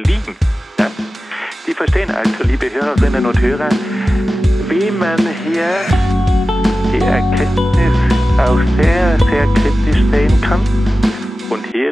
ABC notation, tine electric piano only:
X:1
M:4/4
L:1/8
Q:"Swing 16ths" 1/4=82
K:F#phr
V:1 name="Tine electric piano"
z8 | [G,A,B,F]8 | [F,A,CF]3 [F,A,CF]4 [F,A,CF] | [G,A,B,E] z2 [G,A,B,F]4- [G,A,B,F] |]